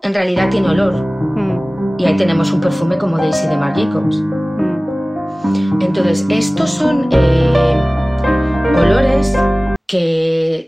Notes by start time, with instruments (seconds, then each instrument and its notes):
0.36 upright piano C2
0.65 upright piano G2
0.93 upright piano C3
1.21 upright piano D#3
1.50 upright piano C3
1.78 upright piano G3
2.05 upright piano G2
2.34 upright piano D3
2.62 upright piano C4
2.91 upright piano D5
3.19 upright piano C4 G5
3.33 upright piano D#5
3.47 upright piano F4
3.75 upright piano G#2
4.04 upright piano D#3
4.32 upright piano C4
4.59 upright piano D#4
4.88 upright piano C4
5.16 upright piano F4
5.44 upright piano G2
5.71 upright piano D#3
5.99 upright piano G2
6.28 upright piano D3
6.56 upright piano F3
6.84 upright piano B3
7.12 upright bass C2, upright piano C3 D#4 A#4
7.41 upright piano A#3
7.55 upright piano F4 D5
7.70 upright piano G3
7.97 upright piano A#3
8.24 upright piano G3 D#4 C5
8.54 upright piano A#3
8.64 upright piano D4 A#4
8.77 upright piano D5
8.81 upright bass G1, upright piano G3 F4
9.10 upright piano G3
9.34 upright piano F4 C5
9.38 upright piano G3
9.66 upright piano G3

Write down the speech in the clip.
en realidad tiene olor. Mm. Y ahí tenemos un perfume como Daisy de Marc Jacobs. Mm. Entonces, estos son eh, olores que